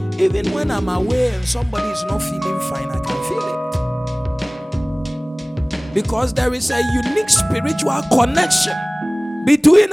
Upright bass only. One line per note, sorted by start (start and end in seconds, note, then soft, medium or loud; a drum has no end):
0.31 0.44 G#1 medium
0.47 muted upright bass stroke soft
0.64 0.77 A#1 medium
0.96 1.09 A#1 medium
1.11 1.73 B1 loud
2.11 2.40 C#2 medium
2.77 muted upright bass stroke soft
2.94 3.07 A#1 medium
3.75 4.36 B1 loud
4.74 5.03 F#1 medium
5.40 muted upright bass stroke medium
5.58 5.87 C#2 medium
6.39 7.00 E2 loud
7.38 7.67 F#2 medium
8.04 muted upright bass stroke soft
8.22 8.34 D#2 medium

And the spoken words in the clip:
even when I'm away and somebody is not feeling fine, I can feel it. Because there is a unique spiritual connection between